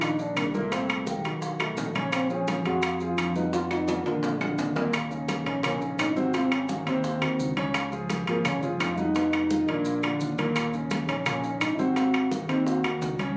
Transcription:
Already playing: A#1 D#3 D4 D#4
0.01 D#4, high bongo, high conga, high timbale, claves, maracas
0.19 D#3 D4 D#4, high bongo, high conga, maracas
0.36 C2 A#3, high bongo, low bongo, high conga, high timbale, claves, maracas
0.47 G3
0.54 A#2 A3 A#3 A#4, high bongo, high conga, maracas
0.72 A#2 C4 C5, high bongo, high timbale, maracas
0.89 high bongo, high conga, high timbale, claves, maracas
1.07 D#3 D#4 G4, high bongo, high conga, maracas
1.24 B1 D#3 D#4 F#4, high conga, high timbale, maracas
1.42 high bongo, high conga, maracas
1.59 D#3 A3 D#4 F#4, high bongo, high conga, high timbale, claves, maracas
1.77 A#1, high bongo, low bongo, high conga, low timbale, maracas
1.95 C#3 C#4 C#5, high bongo, high conga, high timbale, maracas
2.12 C4, high bongo, high timbale, claves, maracas
2.30 F3 C#4 F4 G#4, high bongo, high conga, maracas
2.48 high bongo, high conga, high timbale, maracas
2.65 F2 G#3 F#4 G#4 F5, high conga, high timbale, maracas
2.82 high bongo, high conga, high timbale, claves, maracas
3.00 F3 F4 G#4, high bongo, high conga, maracas
3.18 F2, high bongo, low bongo, high conga, high timbale, claves, maracas
3.36 B2 B3 D#4 B4, high bongo, high conga, maracas
3.53 B2 B3 F4 B4, high bongo, high conga, high timbale, maracas
3.71 D#4, high bongo, high conga, high timbale, claves, maracas
3.88 D#3 B3 D#4 F4, high bongo, high conga, high timbale, maracas
4.06 A#1 D3 A#3 D4 F4, high conga, high timbale, maracas
4.23 high bongo, high conga, low timbale, maracas
4.41 D3 D4 F4, high bongo, high conga, low timbale, claves, maracas
4.58 D#2, high bongo, low bongo, high conga, low timbale, maracas
4.75 A#2 A#3 A#4, high bongo, high conga, low timbale, maracas
4.93 high bongo, high timbale, claves, maracas
5.11 C#3 C#4 D#4, high bongo, high conga, maracas
5.28 high bongo, high conga, high timbale, maracas
5.46 A#1 C#3 C#4 D#4, high conga, high timbale, maracas
5.63 A#2 A#3 C#4 A#4, high bongo, high conga, low conga, high timbale, claves, maracas
5.81 C#3 C#4 D#4, high bongo, high conga, maracas
5.99 G#1 D#4, high bongo, low bongo, high conga, high timbale, low timbale, claves, maracas
6.16 C3 C4 F#4 C5, high bongo, high conga, maracas
6.34 C3 C4 F4 C5, high bongo, high conga, high timbale, maracas
6.45 C4
6.51 C#4, high bongo, high conga, high timbale, claves, maracas
6.69 D#3 D#4 F#4, high bongo, high conga, maracas
6.86 D#2 C3 C4 C5, high conga, high timbale, maracas
7.04 high bongo, high conga, maracas
7.22 D#2 D#3 D#4 F#4, high bongo, high conga, high timbale, claves, maracas
7.39 C#2, high bongo, low bongo, high conga, maracas
7.57 C#3 C#4 C#5, high bongo, high conga, high timbale, maracas
7.74 high bongo, high timbale, claves, maracas
7.92 F3 F4 G#4, high bongo, high conga, maracas
8.10 high bongo, high conga, high timbale, maracas
8.27 G#1 F3 A#3 F4 G#4, high conga, high timbale, maracas
8.45 C#3 C#4 C#5, high bongo, high conga, low conga, high timbale, claves, maracas
8.62 F3 F4 G#4, high bongo, high conga, low conga, maracas
8.80 F1, high bongo, low bongo, high conga, high timbale, low timbale, claves, maracas
8.98 B2 B3 D#4 B4, high bongo, high conga, maracas
9.15 B2 B3 B4, high bongo, high conga, high timbale, maracas
9.33 D#4, high bongo, high conga, high timbale, claves, maracas
9.50 D#3 D#4 F4, high bongo, high conga, maracas
9.68 A#1 A#2 A#3 D4 A#4, high conga, high timbale, maracas
9.85 high bongo, high conga, maracas
10.03 D3 D4 F4, high bongo, high conga, high timbale, claves, maracas
10.20 D#2, low bongo, high conga, maracas
10.38 A#2 A#3 A#4, low bongo, high conga, high timbale, maracas
10.56 high bongo, high conga, high timbale, claves, maracas
10.73 C#3 C#4 D#4, high bongo, high conga, maracas
10.90 high bongo, high conga, high timbale, maracas
11.08 A#1 C#3 C#4 D#4, high conga, high timbale, maracas
11.26 A#2 A#3 C#4 A#4, high bongo, high conga, low conga, high timbale, claves, maracas
11.43 C#3 C#4 D#4, high bongo, high conga, maracas
11.61 G#1 D#4, high bongo, low bongo, high conga, high timbale, claves, maracas
11.79 C3 C4 F#4 C5, high bongo, high conga, maracas
11.96 C3 C4 C5, high bongo, high conga, high timbale, maracas
12.14 high bongo, high conga, high timbale, claves, maracas
12.31 D#3 D#4 F#4, high bongo, high conga, maracas
12.49 D#2 C3 C4 D#4 C5, high conga, high timbale, maracas
12.66 F#4, high bongo, high conga, maracas
12.84 D#2 D#3 D#4 F#4, high bongo, high conga, high timbale, claves, maracas
13.01 C#2, high bongo, low bongo, high conga, low timbale, maracas
13.19 C#3 C#4 C#5, high bongo, high conga, high timbale, maracas

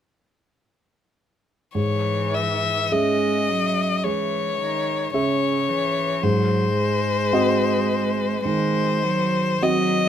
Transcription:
1.75 G#2 E3 C#5
2.34 E5
2.92 G#3 C#4 G#4 D#5 E5
3.49 F#3
4.04 E3 G#3 C#5
4.60 D#3
5.13 C#3 C#4 G#4 C#5 E5
5.69 E3
6.23 G#2 F#3 C5
6.77 G#3
7.33 C4 F#4 D#5
8.44 D#3 G#3 C5
9.04 F#3
9.62 F#3 C4 F#4 D#5

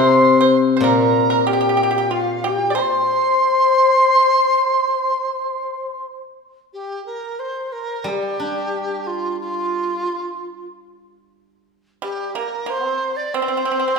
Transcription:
Already playing: C3 C5 C6
0.41 C5
0.77 A#2 C5
0.84 A#4 A#5
1.30 A#4
1.47 G4 G5
1.53 G4
1.61 G4
1.69 G4
1.77 G4
1.83 G4
1.91 G4
1.98 G4
2.10 F4 F5
2.41 G4
2.47 G5
2.70 D5
2.75 C5
2.80 C6
6.73 G4
7.05 A#4
7.39 C5
7.72 A#4
8.04 G3 G4
8.40 D4
9.06 F4
9.40 F4
12.02 G3 G4
12.35 A#3 A#4
12.66 A#3 C5
12.85 C4
13.16 D5
13.34 C4 C5
13.42 C4
13.48 C4
13.57 C4
13.65 C4
13.71 C4
13.79 C4
13.88 C4

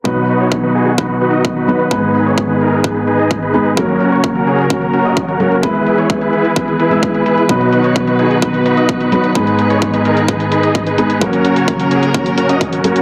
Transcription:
0.04 B2 D#3 F#3 B3 D#4 F#4 B4, kick
0.28 D#4 F#4 B4, closed hi-hat
0.40 D#4 F#4 C#5, closed hi-hat
0.52 kick
0.63 D#4 F#4 B4
0.75 D#4 F#4 G#4, closed hi-hat
0.86 closed hi-hat
0.98 D#4 F#4 B4, kick
1.21 D#4 F#4 B4, closed hi-hat
1.33 D#4 F#4 D#5, closed hi-hat
1.45 kick
1.56 D#4 F#4 B4
1.67 F#3 B3 D#4 F#4 B4, closed hi-hat
1.80 closed hi-hat
1.90 G#2 G#3 B3 D#4 G#4 B4, kick
2.14 D#4 G#4 B4, closed hi-hat
2.26 D#4 G#4 C#5, closed hi-hat
2.38 kick
2.49 D#4 G#4 B4, closed hi-hat
2.61 D#4 G#4 A#4, closed hi-hat
2.72 closed hi-hat
2.84 D#4 G#4 B4, kick
2.96 closed hi-hat
3.07 D#4 G#4 B4, closed hi-hat
3.19 D#4 G#4 D#5, closed hi-hat
3.31 kick
3.42 D#4 G#4 B4, closed hi-hat
3.53 G#3 B3 D#4 G#4 B4, closed hi-hat
3.65 closed hi-hat
3.76 C#3 F#3 A#3 C#4 F#4 A#4, kick
3.89 closed hi-hat
4.00 C#4 F#4 A#4, closed hi-hat
4.12 C#4 F#4 C#5, closed hi-hat
4.24 kick
4.35 C#4 F#4 A#4, closed hi-hat
4.47 C#4 F#4 G#4, closed hi-hat
4.59 closed hi-hat
4.70 C#4 F#4 A#4, kick
4.82 closed hi-hat
4.93 C#4 F#4 A#4, closed hi-hat
5.05 C#4 F#4 D#5, closed hi-hat
5.17 kick
5.28 C#4 F#4 A#4, closed hi-hat
5.40 F#3 A#3 C#4 F#4 A#4, closed hi-hat
5.52 closed hi-hat
5.62 E3 G#3 B3 E4 G#4 B4, kick, closed hi-hat
5.75 closed hi-hat
5.87 E4 G#4 B4, closed hi-hat
5.98 E4 G#4 C#5, closed hi-hat
6.10 kick
6.21 E4 G#4 B4, closed hi-hat
6.33 E4 G#4 B4, closed hi-hat
6.45 closed hi-hat
6.56 E4 G#4 B4, kick, closed hi-hat
6.68 closed hi-hat
6.80 E4 G#4 B4, closed hi-hat
6.90 G#3 B3 E4 G#4 B4 E5, closed hi-hat
7.03 kick, closed hi-hat
7.14 E4 G#4 B4, closed hi-hat
7.26 E4 G#4 B4, closed hi-hat
7.38 closed hi-hat
7.48 B2 D#3 F#3 B3 D#4 F#4 B4, kick, closed hi-hat
7.61 closed hi-hat
7.73 D#4 F#4 B4, closed hi-hat
7.84 D#4 F#4 C#5, closed hi-hat
7.96 kick, closed hi-hat
8.07 D#4 F#4 B4, closed hi-hat
8.19 D#4 F#4 G#4, closed hi-hat
8.31 closed hi-hat
8.42 D#4 F#4 B4, kick, closed hi-hat
8.54 closed hi-hat
8.66 D#4 F#4 B4, closed hi-hat
8.77 D#4 F#4 D#5, closed hi-hat
8.89 kick, closed hi-hat
9.01 D#4 F#4 B4, closed hi-hat
9.12 F#3 B3 D#4 F#4 B4, closed hi-hat
9.24 closed hi-hat
9.34 G#2 D#3 G#3 B3 D#4 G#4 B4, kick, closed hi-hat
9.47 closed hi-hat
9.59 D#4 G#4 B4, closed hi-hat
9.70 D#4 G#4 C#5, closed hi-hat
9.82 kick, closed hi-hat
9.94 D#4 G#4 B4, closed hi-hat
10.05 D#4 G#4 A#4, closed hi-hat
10.17 closed hi-hat
10.28 D#4 G#4 B4, kick, closed hi-hat
10.40 closed hi-hat
10.52 D#4 G#4 B4, closed hi-hat
10.63 D#4 G#4 D#5, closed hi-hat
10.75 kick, closed hi-hat
10.87 D#4 G#4 B4, closed hi-hat
10.98 G#3 B3 D#4 G#4 B4, closed hi-hat
11.10 closed hi-hat
11.20 C#3 F#3 A#3 C#4 F#4 A#4, kick, closed hi-hat
11.33 closed hi-hat
11.45 C#4 F#4 A#4, closed hi-hat
11.56 C#4 F#4 C#5, closed hi-hat
11.68 kick, closed hi-hat
11.79 C#4 F#4 A#4, closed hi-hat
11.91 C#4 F#4 G#4, closed hi-hat
12.03 closed hi-hat
12.14 C#4 F#4 A#4, kick, closed hi-hat
12.26 closed hi-hat
12.38 C#4 F#4 A#4, closed hi-hat
12.49 C#4 F#4 D#5, closed hi-hat
12.61 kick, closed hi-hat
12.73 C#4 F#4 A#4, closed hi-hat
12.84 F#3 A#3 C#4 F#4 A#4, closed hi-hat
12.96 closed hi-hat

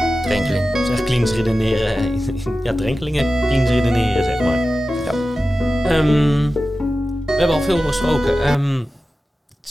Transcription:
Already playing: E1 F#5
0.01 E4
0.25 B3 E5
0.49 F#1 D#5
0.74 B3 C#5
0.98 F#4
1.23 A3 B4
1.47 C#5
1.72 A4
1.96 C#4
2.46 F#4
2.70 C#4
2.95 B1
3.19 B3 E5
3.42 F#4
3.67 B3
3.92 F#5
4.16 A4
4.40 B3 E5
4.65 D#5
4.88 E4 C#5
5.12 B3 B4
5.36 F#1 E5
5.60 B3
5.85 F#4
6.08 A3
6.56 A4
6.80 C#4
7.28 F#4 D#5
7.52 C#4 C#5
7.75 E1 B4
8.01 B3
8.24 G#4
8.48 B3 A4

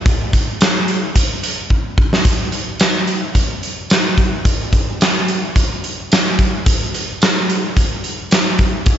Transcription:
0.06 kick, closed hi-hat
0.33 kick, closed hi-hat
0.61 snare, closed hi-hat, tambourine
0.88 closed hi-hat
1.16 kick, closed hi-hat
1.43 closed hi-hat
1.70 kick
1.98 kick
2.13 snare
2.25 kick, closed hi-hat
2.52 closed hi-hat
2.80 snare, closed hi-hat, tambourine
3.07 closed hi-hat
3.35 kick, closed hi-hat
3.63 closed hi-hat
3.90 snare, closed hi-hat, tambourine
4.17 kick, closed hi-hat
4.45 kick, closed hi-hat
4.73 kick, closed hi-hat
5.01 snare, closed hi-hat, tambourine
5.28 closed hi-hat
5.56 kick, closed hi-hat
5.84 closed hi-hat
6.12 snare, closed hi-hat, tambourine
6.39 kick, closed hi-hat
6.66 kick, closed hi-hat
6.94 closed hi-hat
7.22 snare, closed hi-hat, tambourine
7.49 closed hi-hat
7.77 kick, closed hi-hat
8.04 closed hi-hat
8.31 snare, closed hi-hat, tambourine
8.59 kick, closed hi-hat
8.86 kick, closed hi-hat

